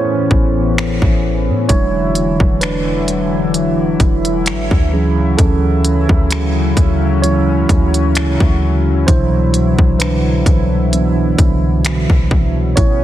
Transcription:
Already playing: analog synth pad A2 E3 B3 C#4, tine electric piano B3 C#4 E4 C5 C#5
0.31 808-style bass A1, kick
0.78 finger snap
1.02 808-style bass A1, kick
1.48 808-style bass A2
1.69 808-style bass E1, analog synth pad D3 F#3 E4, tine electric piano F#3 G#3 D4 E4 C#5, kick, closed hi-hat
2.15 closed hi-hat
2.40 808-style bass E1, kick
2.61 tine electric piano D4 B4, finger snap, closed hi-hat
3.08 closed hi-hat
3.54 closed hi-hat
4.00 808-style bass E1, kick, closed hi-hat
4.25 closed hi-hat
4.46 808-style bass G#1, finger snap, closed hi-hat
4.71 808-style bass D2, kick
4.92 analog synth pad C#3, tine electric piano E3 F#3 C#4 G#4
5.37 808-style bass D2, tine electric piano C#4 A4, kick, closed hi-hat
5.85 closed hi-hat
6.09 808-style bass D2, kick
6.31 finger snap, closed hi-hat
6.77 808-style bass D2, analog synth pad C#4, kick, closed hi-hat
7.22 tine electric piano E3 F#3 G#3 C#4 E4 C#5, closed hi-hat
7.69 808-style bass D2, kick, closed hi-hat
7.94 closed hi-hat
8.15 finger snap, closed hi-hat
8.40 808-style bass D2, kick
9.07 808-style bass C2, analog synth pad B2 D3 E4, tine electric piano B2 E3 F#3 D4 E4 C5, kick, closed hi-hat
9.54 closed hi-hat
9.79 808-style bass C2, kick
9.99 tine electric piano D4 B4, finger snap, closed hi-hat
10.46 808-style bass C2, kick, closed hi-hat
10.92 tine electric piano E3 F#3 B3 D4, closed hi-hat
11.38 808-style bass C2, kick, closed hi-hat
11.85 finger snap, closed hi-hat
12.10 808-style bass C2, kick
12.31 kick
12.76 808-style bass A1, analog synth pad A2 B3 C#4, tine electric piano E4 C#5, kick, closed hi-hat

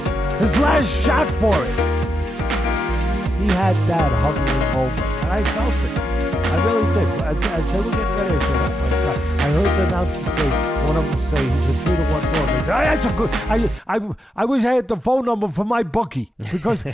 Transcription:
Already playing: supersaw synth C#3 A#3
0.05 analog synth bass F#1, supersaw synth F#3 F#4, grand piano A#3 C#4 F#4 A#4 C#5, kick, closed hi-hat
0.30 closed hi-hat
0.43 analog synth bass C#2, grand piano A#3 C#4 F#4 A#4 D#5, kick
0.54 snare, clap, closed hi-hat
0.67 grand piano A#3 C#4 F#4 A#4 C#5
0.79 kick, closed hi-hat
0.92 analog synth bass C#2
1.04 grand piano A#3 C#4 F#4 A#4 C#5, closed hi-hat
1.29 analog synth bass D#2, kick, closed hi-hat
1.53 snare, clap, closed hi-hat
1.66 analog synth bass F#1
1.78 analog synth bass D#2, supersaw synth D#3 G3 F4, grand piano A#3 D#4 F4 G4 A#4, open hi-hat
2.02 kick, closed hi-hat
2.27 closed hi-hat
2.39 analog synth bass A#1, grand piano A#3 D#4 F4 G4 A#4, kick
2.51 snare, clap, closed hi-hat
2.64 grand piano A#3 D#4 F4 G4 A#4
2.76 closed hi-hat
2.89 analog synth bass A#1
3.01 closed hi-hat
3.26 analog synth bass C2, kick, closed hi-hat
3.49 snare, clap, closed hi-hat
3.62 analog synth bass G#2
3.75 open hi-hat
3.99 analog synth bass C#2, grand piano G#3 C#4 D#4 G#4 C#5, supersaw synth G#3 C#4 D#4, kick, closed hi-hat
4.24 closed hi-hat
4.36 analog synth bass G#1, grand piano G#3 C#4 D#4 G#4 C#5, kick
4.48 snare, clap, closed hi-hat
4.60 grand piano G#3 C#4 D#4 G#4 D#5
4.73 kick, closed hi-hat
4.85 analog synth bass G#1
4.97 grand piano G#3 C#4 D#4 G#4 C#5, kick, closed hi-hat
5.22 analog synth bass C2, kick, closed hi-hat
5.46 snare, clap, closed hi-hat
5.59 analog synth bass C2
5.72 open hi-hat
5.96 analog synth bass A#1, supersaw synth F3 A#3 F4, grand piano A#3 C#4 F4 A#4 C#5, kick, closed hi-hat
6.21 closed hi-hat
6.33 analog synth bass F2, grand piano A#3 C#4 F4 A#4 D#5, kick
6.44 snare, clap, closed hi-hat
6.57 grand piano A#3 C#4 F4 A#4 C#5
6.70 closed hi-hat
6.82 analog synth bass F2
6.94 closed hi-hat
7.19 analog synth bass G#1, kick, closed hi-hat
7.43 snare, clap, closed hi-hat
7.56 analog synth bass G#1
7.69 open hi-hat
7.92 analog synth bass F#1, supersaw synth C#3 F#3 F#4, grand piano A#3 C#4 F#4 A#4 C#5, kick, closed hi-hat
8.18 closed hi-hat
8.29 analog synth bass C#2, grand piano A#3 C#4 F#4 A#4 C#5, kick
8.41 snare, clap, closed hi-hat
8.54 grand piano A#3 C#4 F#4 A#4 C#5
8.67 kick, closed hi-hat
8.79 analog synth bass C#2
8.91 grand piano A#3 C#4 F#4 A#4 C#5, closed hi-hat
9.16 analog synth bass D#2, kick, closed hi-hat
9.40 snare, clap, closed hi-hat
9.53 analog synth bass C#2
9.65 analog synth bass D#2, supersaw synth D#3 G3 F4, grand piano D#4 F4 G4 A#4 D#5, open hi-hat
9.89 kick, closed hi-hat
10.14 closed hi-hat
10.26 analog synth bass A#1, grand piano D#4 F4 G4 A#4 D#5, kick
10.38 snare, clap, closed hi-hat
10.51 grand piano D#4 F4 G4 A#4 D#5
10.63 closed hi-hat
10.76 analog synth bass A#1
10.88 closed hi-hat
11.13 analog synth bass C2, kick, closed hi-hat
11.37 snare, clap, closed hi-hat
11.49 analog synth bass D#2
11.62 open hi-hat
11.86 analog synth bass C#2, supersaw synth C#3 D#3 G#3 D#4, grand piano C#4 D#4 G#4 C#5 D#5, kick, closed hi-hat
12.11 closed hi-hat
12.23 analog synth bass G#1, grand piano C#4 D#4 G#4 C#5 D#5, kick
12.35 snare, clap, closed hi-hat
12.47 grand piano C#4 D#4 G#4 C#5 D#5
12.60 kick, closed hi-hat
12.72 analog synth bass G#1
12.84 analog synth bass G#1, supersaw synth C3, grand piano C4 D#4 G#4 C5 D#5, kick, closed hi-hat
13.09 analog synth bass F1, kick, closed hi-hat
13.33 snare, clap, closed hi-hat
13.46 analog synth bass G#1
13.59 open hi-hat

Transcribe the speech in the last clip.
His last shot for it. He had that hovering over him, and I felt it. I really did. As, as they were getting ready, I said, "Oh my God!" I heard the announcer say, one of them say, "He's a three to one dog." I said, oh, "That's a good." I, I, I wish I had the phone number for my bookie because